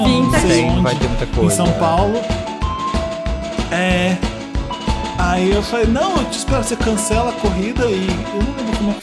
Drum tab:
HH |----p-------p---|----p-------p---|----p-------p---|----p-------p---|
SD |o-o-o-o-o-ooo-o-|o-o-o-o-o-ooo-o-|o-ooo-o-o-ooo-o-|o-o-o-o-o-ooo-o-|
BD |o---o---o---o---|o---o---o---o---|o---o---o---o---|o---o---o---o---|

HH |----p-------p---|----p-------p---|----p-------p---|
SD |o-ooo-o-o-ooo-o-|o-o-o-o-o-ooo-o-|o-ooo-o-o-ooo-o-|
BD |o---o---o---o---|o---o---o---o---|o---o---o---o---|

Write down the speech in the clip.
não sei onde, vai ter muita coisa. em São. Paulo. É. Aí eu falei, não, eu te espero, você cancela a corrida e eu não lembro como é que